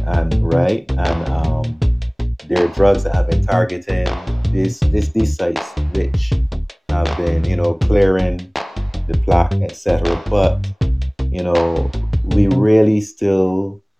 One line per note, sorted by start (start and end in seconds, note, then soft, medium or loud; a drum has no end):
0.00 0.22 A1 medium
0.14 kick loud
0.14 closed hi-hat soft
0.31 0.46 A2 medium
0.31 kick loud
0.31 closed hi-hat loud
0.51 0.64 C3 loud
0.51 closed hi-hat soft
0.69 closed hi-hat medium
0.89 1.15 C2 loud
0.89 closed hi-hat soft
1.06 clap loud
1.06 closed hi-hat medium
1.26 1.46 C2 loud
1.26 closed hi-hat soft
1.44 1.71 A#2 loud
1.44 kick medium
1.44 closed hi-hat medium
1.64 closed hi-hat soft
1.82 2.09 A#1 loud
1.82 kick loud
1.82 closed hi-hat loud
2.02 closed hi-hat soft
2.19 2.33 A#1 medium
2.19 closed hi-hat soft
2.40 closed hi-hat soft
2.57 clap loud
2.57 closed hi-hat loud
2.77 2.89 A#1 medium
2.77 closed hi-hat soft
2.95 3.22 G1 medium
2.95 closed hi-hat medium
3.14 kick loud
3.14 closed hi-hat soft
3.32 3.46 G2 medium
3.32 kick loud
3.32 closed hi-hat loud
3.52 3.64 A#2 loud
3.52 closed hi-hat soft
3.70 closed hi-hat medium
3.89 4.16 A#1 loud
3.89 closed hi-hat soft
4.07 clap loud
4.07 closed hi-hat loud
4.27 4.46 A#1 loud
4.27 closed hi-hat soft
4.44 4.72 A#2 loud
4.44 kick medium
4.44 closed hi-hat medium
4.64 closed hi-hat soft
4.82 5.09 D2 loud
4.82 kick loud
4.82 closed hi-hat loud
5.02 closed hi-hat soft
5.19 5.34 D2 medium
5.19 closed hi-hat soft
5.39 closed hi-hat soft
5.57 clap loud
5.57 closed hi-hat medium
5.77 5.89 D2 medium
5.77 closed hi-hat soft
5.94 6.22 C2 medium
5.94 closed hi-hat medium
6.14 kick loud
6.14 closed hi-hat soft
6.32 6.46 C2 medium
6.32 kick loud
6.32 closed hi-hat medium
6.52 6.64 D1 loud
6.52 closed hi-hat soft
6.70 closed hi-hat medium
6.89 7.15 D2 loud
6.89 closed hi-hat soft
7.07 clap loud
7.07 closed hi-hat medium
7.27 7.46 D2 loud
7.27 closed hi-hat soft
7.44 7.72 G2 loud
7.44 kick medium
7.44 closed hi-hat medium
7.65 closed hi-hat soft
7.81 8.09 G1 loud
7.81 kick loud
7.81 closed hi-hat medium
8.02 closed hi-hat soft
8.19 8.33 G1 medium
8.19 closed hi-hat soft
8.39 closed hi-hat soft
8.57 clap loud
8.57 closed hi-hat medium
8.77 8.89 G1 medium
8.77 closed hi-hat soft
8.94 9.22 F1 medium
8.94 closed hi-hat medium
9.14 kick loud
9.14 closed hi-hat soft
9.31 9.46 F2 medium
9.31 kick loud
9.31 closed hi-hat medium
9.51 9.64 G2 loud
9.51 closed hi-hat soft
9.69 closed hi-hat medium
9.88 10.15 G1 loud
9.88 closed hi-hat soft
10.06 clap loud
10.06 closed hi-hat medium
10.26 10.45 G1 loud
10.26 closed hi-hat soft
10.44 10.71 G2 loud
10.44 kick medium
10.44 closed hi-hat medium
10.64 closed hi-hat soft
10.81 11.09 C2 loud
10.81 kick loud
10.81 closed hi-hat medium
11.02 closed hi-hat soft
11.19 11.33 C2 medium
11.19 closed hi-hat soft
11.39 closed hi-hat soft
11.56 clap loud
11.56 closed hi-hat medium
11.76 11.89 C2 medium
11.76 closed hi-hat soft
11.93 12.22 A1 medium
11.93 closed hi-hat medium
12.13 kick loud
12.13 closed hi-hat soft
12.31 12.46 A2 medium
12.31 kick loud
12.31 closed hi-hat medium
12.51 12.64 C3 loud
12.51 closed hi-hat soft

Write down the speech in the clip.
And right, and um, there are drugs that have been targeting this this these sites, which have been, you know, clearing the plaque, etc. But you know, we really still